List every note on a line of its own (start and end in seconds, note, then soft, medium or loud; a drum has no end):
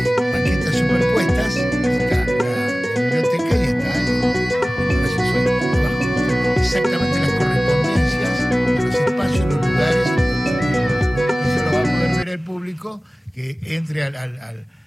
0.00 0.15 B4 loud
0.05 0.17 B4 medium
0.05 open hi-hat soft
0.05 cabasa soft
0.17 0.32 B3 medium
0.17 0.76 D5 loud
0.17 cross-stick medium
0.17 open hi-hat medium
0.17 cabasa soft
0.33 0.73 F#1 medium
0.33 0.45 B3 medium
0.45 0.63 D3 loud
0.45 0.63 B3 medium
0.45 0.60 C#4 medium
0.45 0.63 C#4 medium
0.45 0.64 F#4 loud
0.45 kick loud
0.45 cabasa medium
0.45 claves medium
0.61 0.72 A#4 medium
0.61 open hi-hat soft
0.61 cabasa soft
0.73 1.12 B1 loud
0.73 0.88 B3 medium
0.73 1.32 C#5 loud
0.73 open hi-hat medium
0.73 cabasa soft
0.89 1.00 B3 loud
1.01 1.15 B4 loud
1.01 cabasa medium
1.16 1.54 D3 medium
1.16 1.54 B3 medium
1.16 1.54 C#4 medium
1.16 1.28 E4 medium
1.16 1.55 F#4 loud
1.16 open hi-hat soft
1.16 cabasa soft
1.28 1.68 B1 loud
1.28 1.43 B3 medium
1.28 1.88 D5 loud
1.28 kick loud
1.28 open hi-hat medium
1.28 cabasa soft
1.44 1.56 B3 medium
1.44 open hi-hat soft
1.55 2.24 D3 medium
1.55 2.24 B3 medium
1.55 1.71 C#4 medium
1.55 2.25 F#4 medium
1.55 2.25 C#5 medium
1.55 cabasa medium
1.55 claves medium
1.72 2.09 B1 medium
1.72 1.83 D4 medium
1.72 open hi-hat soft
1.72 cabasa soft
1.84 1.98 B3 medium
1.84 2.41 B4 loud
1.84 open hi-hat medium
1.84 cabasa soft
2.00 2.11 B3 loud
2.00 open hi-hat soft
2.11 2.25 B1 medium
2.11 2.21 F#4 loud
2.11 kick loud
2.11 cabasa medium
2.26 4.86 D3 medium
2.26 4.87 B3 medium
2.26 2.39 B4 medium
2.26 4.87 C#5 medium
2.26 open hi-hat soft
2.26 cabasa soft
2.30 4.88 F#4 medium
2.39 2.54 B3 medium
2.39 2.98 C#5 loud
2.39 cross-stick medium
2.39 open hi-hat medium
2.39 cabasa soft
2.56 2.67 B3 medium
2.68 2.83 C#4 medium
2.68 cabasa medium
2.83 2.95 A#4 medium
2.83 open hi-hat soft
2.83 cabasa soft
2.96 3.10 B3 medium
2.96 3.24 B4 medium
2.96 open hi-hat medium
2.96 cabasa soft
3.11 3.22 B3 medium
3.11 open hi-hat soft
3.23 3.38 B4 medium
3.23 cabasa medium
3.39 3.50 E4 loud
3.39 open hi-hat soft
3.39 cabasa soft
3.51 3.90 B1 loud
3.51 3.65 B3 medium
3.51 12.23 B3 medium
3.51 4.57 B4 loud
3.51 12.23 F#5 medium
3.51 7.95 C#6 medium
3.51 kick loud
3.51 open hi-hat medium
3.51 cabasa soft
3.67 3.78 B3 medium
3.79 3.94 C#4 medium
3.79 cabasa medium
3.94 4.31 B1 medium
3.94 4.06 D4 medium
3.94 open hi-hat soft
3.94 cabasa soft
4.07 4.21 B3 medium
4.07 open hi-hat medium
4.07 cabasa soft
4.23 4.34 B3 medium
4.23 open hi-hat soft
4.34 4.48 B1 medium
4.34 4.44 F#4 medium
4.34 cabasa medium
4.50 4.61 B4 medium
4.50 open hi-hat soft
4.50 cabasa soft
4.55 4.65 E5 medium
4.62 4.77 B3 medium
4.62 5.18 D5 loud
4.62 cross-stick medium
4.62 open hi-hat medium
4.62 cabasa soft
4.78 5.17 F#1 medium
4.78 4.90 B3 medium
4.89 5.07 D3 loud
4.89 5.07 B3 medium
4.89 5.08 C#4 medium
4.89 5.05 C#4 medium
4.89 5.08 F#4 loud
4.89 kick loud
4.89 cabasa medium
4.89 claves medium
5.06 5.17 A#4 medium
5.06 open hi-hat soft
5.06 cabasa soft
5.17 5.57 B1 loud
5.17 5.33 F#4 medium
5.17 5.48 B4 loud
5.17 open hi-hat medium
5.17 cabasa soft
5.34 5.45 B3 medium
5.46 5.60 B4 loud
5.46 5.76 C#5 loud
5.46 cabasa medium
5.61 5.98 D3 medium
5.61 5.98 B3 medium
5.61 5.99 C#4 medium
5.61 5.72 E4 medium
5.61 5.99 F#4 loud
5.61 open hi-hat soft
5.61 cabasa soft
5.73 6.13 B1 loud
5.73 5.88 B3 medium
5.73 6.31 D5 loud
5.73 kick loud
5.73 open hi-hat medium
5.73 cabasa soft
5.89 6.01 B3 medium
6.00 6.68 D3 medium
6.00 6.69 B3 medium
6.00 6.16 C#4 medium
6.00 6.69 C#5 medium
6.00 cabasa medium
6.00 claves medium
6.04 6.70 F#4 medium
6.16 6.53 B1 medium
6.16 6.28 D4 medium
6.16 open hi-hat soft
6.16 cabasa soft
6.28 6.43 B3 medium
6.28 6.84 B4 loud
6.28 open hi-hat medium
6.28 cabasa soft
6.44 6.55 B3 medium
6.44 open hi-hat soft
6.56 6.70 B1 medium
6.56 6.65 F#4 loud
6.56 kick loud
6.56 cabasa medium
6.70 9.31 D3 medium
6.70 9.31 B3 medium
6.70 6.83 B4 medium
6.70 9.32 B4 medium
6.70 open hi-hat soft
6.70 cabasa soft
6.75 9.33 F#4 loud
6.84 6.98 B3 medium
6.84 7.36 C#5 loud
6.84 cross-stick medium
6.84 open hi-hat medium
6.84 cabasa soft
6.99 7.40 F#1 medium
6.99 7.11 B3 medium
7.12 7.27 C#4 medium
7.12 cabasa medium
7.28 7.39 A#4 medium
7.28 open hi-hat soft
7.28 cabasa soft
7.40 7.79 B1 loud
7.40 7.55 F#4 medium
7.40 7.98 C#5 loud
7.40 open hi-hat medium
7.40 cabasa soft
7.56 7.67 B3 loud
7.68 7.82 B4 loud
7.68 cabasa medium
7.84 7.95 E4 loud
7.84 open hi-hat soft
7.84 cabasa soft
7.95 8.35 B1 loud
7.95 8.10 B3 medium
7.95 8.54 D5 loud
7.95 12.23 E6 medium
7.95 kick loud
7.95 open hi-hat medium
7.95 cabasa soft
8.11 8.23 B3 medium
8.23 8.38 C#4 medium
8.23 cabasa medium
8.39 8.76 B1 medium
8.39 8.50 D4 medium
8.39 open hi-hat soft
8.39 cabasa soft
8.51 8.65 B3 medium
8.51 8.81 B4 medium
8.51 open hi-hat medium
8.51 cabasa soft
8.67 8.78 B3 loud
8.67 open hi-hat soft
8.79 8.92 B1 medium
8.79 8.88 F#4 loud
8.79 9.36 F#4 medium
8.79 cabasa medium
8.94 9.05 B4 medium
8.94 open hi-hat soft
8.94 cabasa soft
9.06 9.21 B3 medium
9.06 cross-stick medium
9.06 open hi-hat medium
9.06 cabasa soft
9.22 9.62 F#1 medium
9.22 9.34 B3 medium
9.33 9.51 D3 loud
9.33 9.52 B3 medium
9.33 9.52 C#4 loud
9.33 9.50 C#4 medium
9.33 9.52 F#4 loud
9.33 kick loud
9.33 cabasa medium
9.33 claves medium
9.50 9.61 A#4 medium
9.50 open hi-hat soft
9.50 cabasa soft
9.62 10.01 B1 loud
9.62 9.77 F#4 medium
9.62 10.14 C#5 loud
9.62 open hi-hat medium
9.62 cabasa soft
9.78 9.89 B3 loud
9.90 10.04 B4 loud
9.90 cabasa medium
10.04 10.42 D3 medium
10.04 10.43 B3 medium
10.04 10.43 C#4 medium
10.04 10.17 E4 loud
10.04 10.43 F#4 loud
10.04 open hi-hat soft
10.04 cabasa soft
10.17 10.57 B1 loud
10.17 10.32 B3 medium
10.17 10.61 D5 loud
10.17 kick loud
10.17 open hi-hat medium
10.17 cabasa soft
10.34 10.45 B3 medium
10.43 11.12 D3 medium
10.43 11.13 B3 medium
10.43 10.61 C#4 medium
10.43 11.14 F#4 loud
10.43 11.13 D5 medium
10.43 cabasa medium
10.43 claves medium
10.60 10.97 B1 medium
10.60 10.72 D4 medium
10.60 10.73 E5 loud
10.60 open hi-hat soft
10.60 cabasa soft
10.72 10.88 B3 medium
10.72 11.17 D5 loud
10.72 open hi-hat medium
10.72 cabasa soft
10.89 11.00 B3 loud
10.89 open hi-hat soft
11.01 11.14 B1 medium
11.01 11.11 F#4 loud
11.01 kick loud
11.01 cabasa medium
11.14 12.23 D3 medium
11.14 12.23 B3 medium
11.14 12.23 B4 medium
11.14 11.28 B4 medium
11.14 11.27 C#5 loud
11.14 open hi-hat soft
11.18 12.23 F#4 medium
11.18 cabasa soft
11.27 11.44 B3 medium
11.27 11.85 D5 loud
11.27 cross-stick medium
11.27 open hi-hat medium
11.27 cabasa soft
11.44 11.84 F#1 medium
11.44 11.56 B3 medium
11.44 open hi-hat soft
11.57 11.71 A#4 medium
11.57 cabasa medium
11.72 11.84 F#4 loud
11.72 open hi-hat soft
11.72 cabasa soft
11.84 12.23 B1 loud
11.84 11.99 D4 medium
11.84 12.23 B4 loud
11.84 open hi-hat medium
11.84 cabasa soft
12.00 12.12 C#4 medium
12.12 12.23 F#4 medium
12.12 cabasa medium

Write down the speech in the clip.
maquetas superpuestas está la, la biblioteca y está el, el- el Palacio Unzué, debajo. Entonces, exactamente las correspondencias de los espacios, los lugares y los ambientes. ¿eh? Y eso lo va a poder ver el público que entre al, al- al-